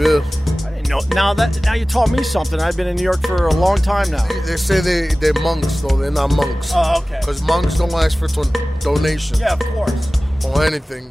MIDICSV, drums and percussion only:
0, 0, Header, 1, 2, 480
1, 0, Start_track
1, 0, Tempo, 530973
1, 1487, Time_signature, 4, 2, 24, 8
1, 9657, End_track
2, 0, Start_track
2, 0, Title_t, "Drums"
2, 49, Note_on_c, 9, 37, 103
2, 49, Note_on_c, 9, 46, 53
2, 53, Note_on_c, 9, 82, 30
2, 139, Note_off_c, 9, 37, 0
2, 139, Note_off_c, 9, 46, 0
2, 144, Note_off_c, 9, 82, 0
2, 288, Note_on_c, 9, 46, 55
2, 293, Note_on_c, 9, 82, 80
2, 379, Note_off_c, 9, 46, 0
2, 383, Note_off_c, 9, 82, 0
2, 423, Note_on_c, 9, 46, 46
2, 423, Note_on_c, 9, 64, 62
2, 428, Note_on_c, 9, 82, 48
2, 513, Note_off_c, 9, 46, 0
2, 513, Note_off_c, 9, 64, 0
2, 518, Note_off_c, 9, 82, 0
2, 531, Note_on_c, 9, 46, 55
2, 535, Note_on_c, 9, 82, 32
2, 621, Note_off_c, 9, 46, 0
2, 626, Note_off_c, 9, 82, 0
2, 769, Note_on_c, 9, 36, 105
2, 772, Note_on_c, 9, 82, 75
2, 859, Note_off_c, 9, 36, 0
2, 862, Note_off_c, 9, 82, 0
2, 902, Note_on_c, 9, 46, 49
2, 907, Note_on_c, 9, 82, 46
2, 993, Note_off_c, 9, 46, 0
2, 997, Note_off_c, 9, 82, 0
2, 1008, Note_on_c, 9, 37, 96
2, 1008, Note_on_c, 9, 46, 53
2, 1013, Note_on_c, 9, 82, 34
2, 1098, Note_off_c, 9, 37, 0
2, 1098, Note_off_c, 9, 46, 0
2, 1103, Note_off_c, 9, 82, 0
2, 1247, Note_on_c, 9, 46, 31
2, 1247, Note_on_c, 9, 64, 77
2, 1252, Note_on_c, 9, 82, 72
2, 1338, Note_off_c, 9, 46, 0
2, 1338, Note_off_c, 9, 64, 0
2, 1342, Note_off_c, 9, 82, 0
2, 1382, Note_on_c, 9, 46, 52
2, 1387, Note_on_c, 9, 82, 49
2, 1473, Note_off_c, 9, 46, 0
2, 1478, Note_off_c, 9, 82, 0
2, 1479, Note_on_c, 9, 36, 121
2, 1489, Note_on_c, 9, 46, 54
2, 1493, Note_on_c, 9, 82, 37
2, 1570, Note_off_c, 9, 36, 0
2, 1579, Note_off_c, 9, 46, 0
2, 1584, Note_off_c, 9, 82, 0
2, 1730, Note_on_c, 9, 46, 31
2, 1735, Note_on_c, 9, 82, 80
2, 1820, Note_off_c, 9, 46, 0
2, 1825, Note_off_c, 9, 82, 0
2, 1862, Note_on_c, 9, 36, 66
2, 1864, Note_on_c, 9, 46, 42
2, 1864, Note_on_c, 9, 64, 56
2, 1869, Note_on_c, 9, 82, 47
2, 1952, Note_off_c, 9, 36, 0
2, 1955, Note_off_c, 9, 46, 0
2, 1955, Note_off_c, 9, 64, 0
2, 1959, Note_off_c, 9, 82, 0
2, 1971, Note_on_c, 9, 37, 103
2, 1971, Note_on_c, 9, 46, 53
2, 1975, Note_on_c, 9, 82, 34
2, 2061, Note_off_c, 9, 37, 0
2, 2061, Note_off_c, 9, 46, 0
2, 2066, Note_off_c, 9, 82, 0
2, 2210, Note_on_c, 9, 46, 54
2, 2215, Note_on_c, 9, 82, 77
2, 2301, Note_off_c, 9, 46, 0
2, 2305, Note_off_c, 9, 82, 0
2, 2344, Note_on_c, 9, 46, 47
2, 2349, Note_on_c, 9, 82, 49
2, 2435, Note_off_c, 9, 46, 0
2, 2439, Note_off_c, 9, 82, 0
2, 2450, Note_on_c, 9, 46, 53
2, 2455, Note_on_c, 9, 82, 33
2, 2541, Note_off_c, 9, 46, 0
2, 2545, Note_off_c, 9, 82, 0
2, 2688, Note_on_c, 9, 36, 55
2, 2693, Note_on_c, 9, 82, 75
2, 2778, Note_off_c, 9, 36, 0
2, 2783, Note_off_c, 9, 82, 0
2, 2825, Note_on_c, 9, 46, 46
2, 2830, Note_on_c, 9, 82, 51
2, 2916, Note_off_c, 9, 46, 0
2, 2921, Note_off_c, 9, 82, 0
2, 2931, Note_on_c, 9, 37, 102
2, 2931, Note_on_c, 9, 46, 54
2, 2935, Note_on_c, 9, 82, 35
2, 3021, Note_off_c, 9, 37, 0
2, 3021, Note_off_c, 9, 46, 0
2, 3026, Note_off_c, 9, 82, 0
2, 3056, Note_on_c, 9, 36, 108
2, 3146, Note_off_c, 9, 36, 0
2, 3169, Note_on_c, 9, 46, 31
2, 3169, Note_on_c, 9, 64, 76
2, 3172, Note_on_c, 9, 36, 107
2, 3174, Note_on_c, 9, 82, 79
2, 3260, Note_off_c, 9, 46, 0
2, 3260, Note_off_c, 9, 64, 0
2, 3262, Note_off_c, 9, 36, 0
2, 3265, Note_off_c, 9, 82, 0
2, 3305, Note_on_c, 9, 46, 48
2, 3310, Note_on_c, 9, 82, 48
2, 3396, Note_off_c, 9, 46, 0
2, 3400, Note_off_c, 9, 82, 0
2, 3405, Note_on_c, 9, 36, 124
2, 3409, Note_on_c, 9, 46, 55
2, 3414, Note_on_c, 9, 82, 35
2, 3496, Note_off_c, 9, 36, 0
2, 3499, Note_off_c, 9, 46, 0
2, 3504, Note_off_c, 9, 82, 0
2, 3650, Note_on_c, 9, 46, 31
2, 3655, Note_on_c, 9, 82, 84
2, 3740, Note_off_c, 9, 46, 0
2, 3745, Note_off_c, 9, 82, 0
2, 3778, Note_on_c, 9, 36, 70
2, 3783, Note_on_c, 9, 46, 45
2, 3788, Note_on_c, 9, 82, 47
2, 3869, Note_off_c, 9, 36, 0
2, 3873, Note_off_c, 9, 46, 0
2, 3878, Note_off_c, 9, 82, 0
2, 3889, Note_on_c, 9, 37, 96
2, 3889, Note_on_c, 9, 46, 52
2, 3894, Note_on_c, 9, 82, 31
2, 3980, Note_off_c, 9, 37, 0
2, 3980, Note_off_c, 9, 46, 0
2, 3984, Note_off_c, 9, 82, 0
2, 4128, Note_on_c, 9, 46, 51
2, 4133, Note_on_c, 9, 82, 82
2, 4218, Note_off_c, 9, 46, 0
2, 4223, Note_off_c, 9, 82, 0
2, 4262, Note_on_c, 9, 46, 45
2, 4262, Note_on_c, 9, 64, 59
2, 4266, Note_on_c, 9, 82, 46
2, 4352, Note_off_c, 9, 46, 0
2, 4352, Note_off_c, 9, 64, 0
2, 4357, Note_off_c, 9, 82, 0
2, 4369, Note_on_c, 9, 46, 53
2, 4374, Note_on_c, 9, 82, 34
2, 4459, Note_off_c, 9, 46, 0
2, 4464, Note_off_c, 9, 82, 0
2, 4612, Note_on_c, 9, 36, 99
2, 4612, Note_on_c, 9, 82, 83
2, 4702, Note_off_c, 9, 82, 0
2, 4703, Note_off_c, 9, 36, 0
2, 4742, Note_on_c, 9, 46, 44
2, 4747, Note_on_c, 9, 82, 49
2, 4833, Note_off_c, 9, 46, 0
2, 4838, Note_off_c, 9, 82, 0
2, 4846, Note_on_c, 9, 37, 95
2, 4846, Note_on_c, 9, 46, 54
2, 4850, Note_on_c, 9, 82, 33
2, 4936, Note_off_c, 9, 37, 0
2, 4936, Note_off_c, 9, 46, 0
2, 4941, Note_off_c, 9, 82, 0
2, 5085, Note_on_c, 9, 46, 30
2, 5085, Note_on_c, 9, 64, 73
2, 5090, Note_on_c, 9, 82, 80
2, 5176, Note_off_c, 9, 46, 0
2, 5176, Note_off_c, 9, 64, 0
2, 5180, Note_off_c, 9, 82, 0
2, 5219, Note_on_c, 9, 46, 45
2, 5223, Note_on_c, 9, 82, 48
2, 5309, Note_off_c, 9, 46, 0
2, 5314, Note_off_c, 9, 82, 0
2, 5324, Note_on_c, 9, 46, 54
2, 5329, Note_on_c, 9, 82, 36
2, 5331, Note_on_c, 9, 36, 120
2, 5415, Note_off_c, 9, 46, 0
2, 5419, Note_off_c, 9, 82, 0
2, 5422, Note_off_c, 9, 36, 0
2, 5565, Note_on_c, 9, 46, 30
2, 5570, Note_on_c, 9, 82, 77
2, 5656, Note_off_c, 9, 46, 0
2, 5660, Note_off_c, 9, 82, 0
2, 5697, Note_on_c, 9, 36, 65
2, 5700, Note_on_c, 9, 46, 41
2, 5700, Note_on_c, 9, 64, 59
2, 5705, Note_on_c, 9, 82, 44
2, 5787, Note_off_c, 9, 36, 0
2, 5791, Note_off_c, 9, 46, 0
2, 5791, Note_off_c, 9, 64, 0
2, 5795, Note_off_c, 9, 82, 0
2, 5805, Note_on_c, 9, 37, 100
2, 5805, Note_on_c, 9, 46, 52
2, 5809, Note_on_c, 9, 82, 35
2, 5895, Note_off_c, 9, 37, 0
2, 5895, Note_off_c, 9, 46, 0
2, 5900, Note_off_c, 9, 82, 0
2, 6046, Note_on_c, 9, 46, 46
2, 6050, Note_on_c, 9, 82, 87
2, 6136, Note_off_c, 9, 46, 0
2, 6141, Note_off_c, 9, 82, 0
2, 6180, Note_on_c, 9, 46, 43
2, 6185, Note_on_c, 9, 82, 50
2, 6271, Note_off_c, 9, 46, 0
2, 6275, Note_off_c, 9, 82, 0
2, 6286, Note_on_c, 9, 46, 55
2, 6291, Note_on_c, 9, 82, 34
2, 6376, Note_off_c, 9, 46, 0
2, 6381, Note_off_c, 9, 82, 0
2, 6526, Note_on_c, 9, 46, 27
2, 6528, Note_on_c, 9, 36, 56
2, 6531, Note_on_c, 9, 82, 86
2, 6617, Note_off_c, 9, 46, 0
2, 6619, Note_off_c, 9, 36, 0
2, 6622, Note_off_c, 9, 82, 0
2, 6660, Note_on_c, 9, 46, 46
2, 6665, Note_on_c, 9, 82, 51
2, 6750, Note_off_c, 9, 46, 0
2, 6755, Note_off_c, 9, 82, 0
2, 6766, Note_on_c, 9, 37, 100
2, 6766, Note_on_c, 9, 46, 57
2, 6771, Note_on_c, 9, 82, 35
2, 6857, Note_off_c, 9, 37, 0
2, 6857, Note_off_c, 9, 46, 0
2, 6862, Note_off_c, 9, 82, 0
2, 6902, Note_on_c, 9, 64, 78
2, 6903, Note_on_c, 9, 36, 106
2, 6992, Note_off_c, 9, 64, 0
2, 6994, Note_off_c, 9, 36, 0
2, 7007, Note_on_c, 9, 36, 98
2, 7010, Note_on_c, 9, 46, 27
2, 7014, Note_on_c, 9, 82, 79
2, 7098, Note_off_c, 9, 36, 0
2, 7100, Note_off_c, 9, 46, 0
2, 7105, Note_off_c, 9, 82, 0
2, 7141, Note_on_c, 9, 46, 45
2, 7145, Note_on_c, 9, 82, 46
2, 7231, Note_off_c, 9, 46, 0
2, 7236, Note_off_c, 9, 82, 0
2, 7247, Note_on_c, 9, 36, 124
2, 7247, Note_on_c, 9, 46, 58
2, 7252, Note_on_c, 9, 82, 36
2, 7337, Note_off_c, 9, 36, 0
2, 7338, Note_off_c, 9, 46, 0
2, 7342, Note_off_c, 9, 82, 0
2, 7486, Note_on_c, 9, 46, 28
2, 7491, Note_on_c, 9, 82, 76
2, 7577, Note_off_c, 9, 46, 0
2, 7581, Note_off_c, 9, 82, 0
2, 7621, Note_on_c, 9, 46, 41
2, 7623, Note_on_c, 9, 36, 67
2, 7626, Note_on_c, 9, 82, 44
2, 7711, Note_off_c, 9, 46, 0
2, 7713, Note_off_c, 9, 36, 0
2, 7716, Note_off_c, 9, 82, 0
2, 7727, Note_on_c, 9, 37, 97
2, 7727, Note_on_c, 9, 46, 50
2, 7732, Note_on_c, 9, 82, 32
2, 7817, Note_off_c, 9, 37, 0
2, 7817, Note_off_c, 9, 46, 0
2, 7822, Note_off_c, 9, 82, 0
2, 7964, Note_on_c, 9, 46, 51
2, 7968, Note_on_c, 9, 82, 79
2, 8054, Note_off_c, 9, 46, 0
2, 8059, Note_off_c, 9, 82, 0
2, 8098, Note_on_c, 9, 46, 46
2, 8098, Note_on_c, 9, 64, 65
2, 8103, Note_on_c, 9, 82, 46
2, 8189, Note_off_c, 9, 46, 0
2, 8189, Note_off_c, 9, 64, 0
2, 8193, Note_off_c, 9, 82, 0
2, 8204, Note_on_c, 9, 46, 52
2, 8208, Note_on_c, 9, 82, 35
2, 8294, Note_off_c, 9, 46, 0
2, 8299, Note_off_c, 9, 82, 0
2, 8442, Note_on_c, 9, 36, 100
2, 8449, Note_on_c, 9, 82, 83
2, 8532, Note_off_c, 9, 36, 0
2, 8539, Note_off_c, 9, 82, 0
2, 8581, Note_on_c, 9, 46, 44
2, 8585, Note_on_c, 9, 82, 47
2, 8671, Note_off_c, 9, 46, 0
2, 8676, Note_off_c, 9, 82, 0
2, 8685, Note_on_c, 9, 37, 94
2, 8685, Note_on_c, 9, 46, 52
2, 8689, Note_on_c, 9, 82, 35
2, 8775, Note_off_c, 9, 37, 0
2, 8775, Note_off_c, 9, 46, 0
2, 8780, Note_off_c, 9, 82, 0
2, 8926, Note_on_c, 9, 46, 29
2, 8926, Note_on_c, 9, 64, 81
2, 8930, Note_on_c, 9, 82, 74
2, 9016, Note_off_c, 9, 46, 0
2, 9016, Note_off_c, 9, 64, 0
2, 9021, Note_off_c, 9, 82, 0
2, 9060, Note_on_c, 9, 46, 48
2, 9065, Note_on_c, 9, 82, 50
2, 9150, Note_off_c, 9, 46, 0
2, 9155, Note_off_c, 9, 82, 0
2, 9166, Note_on_c, 9, 36, 113
2, 9168, Note_on_c, 9, 46, 55
2, 9173, Note_on_c, 9, 82, 32
2, 9256, Note_off_c, 9, 36, 0
2, 9259, Note_off_c, 9, 46, 0
2, 9263, Note_off_c, 9, 82, 0
2, 9408, Note_on_c, 9, 46, 31
2, 9413, Note_on_c, 9, 82, 79
2, 9499, Note_off_c, 9, 46, 0
2, 9503, Note_off_c, 9, 82, 0
2, 9540, Note_on_c, 9, 46, 44
2, 9540, Note_on_c, 9, 64, 63
2, 9542, Note_on_c, 9, 36, 64
2, 9545, Note_on_c, 9, 82, 43
2, 9631, Note_off_c, 9, 46, 0
2, 9631, Note_off_c, 9, 64, 0
2, 9632, Note_off_c, 9, 36, 0
2, 9636, Note_off_c, 9, 82, 0
2, 9657, End_track
0, 0, End_of_file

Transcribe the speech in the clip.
Yeah. I didn't know. Now that now you taught me something. I've been in New York for a long time now. They, they say they they're monks though. They're not monks. Oh, okay. Because monks don't ask for ton- donations Yeah, of course. Or anything.